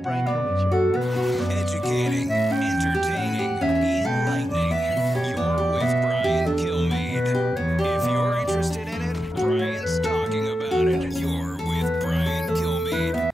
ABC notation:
X:1
M:5/4
L:1/16
Q:1/4=135
K:Edor
V:1 name="Clarinet"
f2 d4 A2 B4 d6 z2 | e2 g6 f4 e4 g3 z | d2 e4 c2 d4 e6 A2- | A2 z2 B4 c2 d8 z2 |
z6 c2 B2 A8 z2 | z6 B2 c4 A4 B2 e2 |]
V:2 name="Nylon-string guitar"
z2 B,4 F2 B,2 F2 B,4 F2 C2 | z2 C4 G2 C2 G2 C4 A2 C2 | z2 B,4 G2 B,2 G2 B,4 G2 D2 | z2 B,4 G2 B,2 G2 B,4 G2 D2 |
A,4 F2 A,4 A2 A,4 F2 C2 | C4 A2 B,4 A2 A,4 E2 B,2 |]
V:3 name="Cello" clef=bass
B,,4 F,,4 B,,4 F,,4 B,,4 | A,,4 E,,4 A,,4 E,,4 B,,4 | E,,4 B,,4 E,,4 B,,4 E,,4 | E,,4 B,,4 E,,4 B,,4 E,,4 |
E,,4 A,,4 E,,4 A,,4 E,,4 | E,,4 E,,4 E,,4 E,,4 E,,4 |]